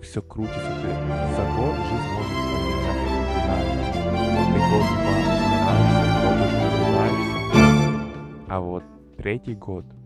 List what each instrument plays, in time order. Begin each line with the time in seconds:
0.43 double bass section D2, timpani D3, cello section D3, viola section F3 F4, violin section D5 F5
0.65 violin section E5
0.87 violin section D5 F5
1.09 violin section G5
1.31 violin section A5
1.75 violin section F5
1.98 violin section A#5
2.19 double bass section C2, cello section C3, viola section G3 E4, violin section E5 C6
2.63 violin section C5
2.85 violin section A#5
3.06 violin section E5 A5
3.28 violin section G5
3.49 violin section C5 F5
3.83 violin section G5
3.93 double bass section F1, cello section F2, viola section A3 F4, violin section D5 F5
4.14 violin section G5
4.36 violin section C5 A5
4.58 violin section A#5
4.81 double bass section G1, cello section G2, viola section A#3 E4, violin section E5 C6
5.03 violin section A#5
5.25 violin section A5
5.70 double bass section A1, cello section A2, timpani A2, viola section D4 F4, violin section D5 G5
6.38 violin section F5
6.61 viola section E4 G4, violin section G5
6.83 violin section A5
7.07 violin section C#5 C#6
7.54 cello section D2, double bass section D2, timpani D3, viola section A3 F4, violin section A4 A5 D6